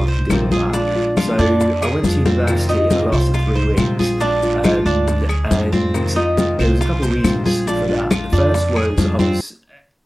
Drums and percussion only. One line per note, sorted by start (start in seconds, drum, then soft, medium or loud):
0.08 high conga soft
0.29 high bongo soft
0.29 low bongo medium
0.29 high conga medium
0.29 short guiro medium
0.29 claves medium
0.29 maracas medium
0.51 high bongo soft
0.51 high conga medium
0.51 short guiro medium
0.51 maracas soft
0.73 high bongo medium
0.73 high conga soft
0.73 long guiro medium
0.73 maracas medium
0.95 high bongo soft
0.95 high conga soft
1.17 high bongo medium
1.17 high conga medium
1.17 short guiro medium
1.17 claves medium
1.17 maracas medium
1.39 high bongo soft
1.39 high conga soft
1.39 short guiro medium
1.39 maracas soft
1.60 high bongo medium
1.60 high conga soft
1.60 long guiro medium
1.60 maracas medium
1.82 high conga soft
1.82 claves medium
1.82 maracas medium
2.04 high bongo soft
2.04 low bongo medium
2.04 high conga medium
2.04 short guiro medium
2.04 maracas medium
2.25 high bongo medium
2.25 high conga medium
2.25 short guiro medium
2.25 maracas soft
2.47 high bongo medium
2.47 high conga soft
2.47 long guiro medium
2.47 claves medium
2.47 maracas medium
2.69 high bongo soft
2.69 high conga soft
2.90 high bongo medium
2.90 high conga medium
2.90 short guiro medium
2.90 maracas medium
3.12 high bongo soft
3.12 short guiro medium
3.12 claves medium
3.12 maracas soft
3.34 high bongo medium
3.34 high conga soft
3.34 long guiro medium
3.34 maracas medium
3.56 high conga soft
3.77 high bongo soft
3.77 low bongo medium
3.77 high conga medium
3.77 short guiro medium
3.77 claves medium
3.77 maracas medium
3.99 high bongo soft
3.99 high conga medium
3.99 short guiro medium
3.99 maracas soft
4.20 high bongo medium
4.20 high conga soft
4.20 long guiro medium
4.20 maracas medium
4.42 high bongo soft
4.42 high conga soft
4.42 maracas medium
4.64 high bongo medium
4.64 high conga medium
4.64 short guiro medium
4.64 claves medium
4.64 maracas medium
4.86 high bongo soft
4.86 high conga soft
4.86 short guiro medium
4.86 maracas soft
5.08 high bongo medium
5.08 high conga soft
5.08 long guiro medium
5.08 maracas medium
5.29 high conga soft
5.29 claves medium
5.29 maracas medium
5.51 high bongo soft
5.51 low bongo medium
5.51 high conga medium
5.51 short guiro medium
5.51 maracas medium
5.72 high bongo soft
5.72 high conga medium
5.72 short guiro medium
5.72 maracas soft
5.94 high bongo medium
5.94 high conga soft
5.94 long guiro medium
5.94 claves medium
5.94 maracas medium
6.16 high bongo soft
6.16 high conga soft
6.37 high bongo medium
6.37 high conga medium
6.37 short guiro medium
6.37 maracas medium
6.59 high bongo soft
6.59 short guiro medium
6.59 claves medium
6.59 maracas soft
6.81 high bongo medium
6.81 high conga soft
6.81 long guiro medium
6.81 maracas medium
7.03 high conga soft
7.03 maracas medium
7.24 high bongo soft
7.24 low bongo medium
7.24 high conga medium
7.24 short guiro medium
7.24 claves medium
7.24 maracas medium
7.46 high bongo soft
7.46 high conga medium
7.46 short guiro medium
7.46 maracas soft
7.68 high bongo medium
7.68 high conga soft
7.68 long guiro medium
7.68 maracas medium
7.89 high bongo soft
7.89 high conga soft
8.11 high bongo medium
8.11 high conga loud
8.11 short guiro medium
8.11 claves medium
8.11 maracas medium
8.33 high bongo soft
8.33 high conga soft
8.33 short guiro medium
8.33 maracas soft
8.54 high bongo medium
8.54 high conga soft
8.54 long guiro medium
8.54 maracas medium
8.76 high conga soft
8.76 claves medium
8.97 high bongo soft
8.97 low bongo medium
8.97 high conga medium
8.97 short guiro medium
8.97 maracas medium
9.19 high bongo soft
9.19 high conga medium
9.19 short guiro medium
9.19 maracas soft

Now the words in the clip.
I can deal with that. So I went to university and I lasted three weeks. Um, and there was a couple of reasons for that. The first was I was